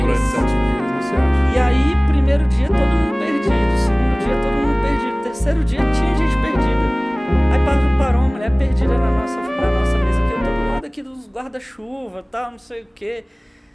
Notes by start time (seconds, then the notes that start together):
Already playing: G#1 A#3 C4 D#4 G4
0.03 C5
0.36 G#1 A#3 C4 D#4
0.41 F#3 G#4
0.80 F4
1.12 G#3 C4
1.16 C#2 D#4 G4
1.23 F4
1.55 C2 G#4
1.93 C#2
2.32 B1
2.69 A#1 G#3 A#3 C#4 G#4
2.75 F4
3.11 C#5
3.46 A#1 G#3 C4 D4 A#4
3.51 F4
3.87 G4
4.20 G#3 A#3
4.24 D#1 C#4 G#4
4.32 F4
4.63 G1 A#4
5.39 A1
5.75 G#1 G3 A#3 C4 G4
5.81 D#4
6.18 C5
6.53 G#1 F#3 A#3 C4 A#4
6.58 D#4
7.16 G#4
7.27 F3 G#3
7.32 C#2 C4
7.39 D#4
7.70 C2
8.08 C#2
8.47 C2
8.70 B1
8.81 C4 C#4 F4
8.86 A#1 F4 G#4
9.48 D5
9.59 C4 D4 F4
9.63 A#1 G#4
10.03 C5
10.36 A#3 C#4
10.40 D#1 F4 A#4
10.46 G#4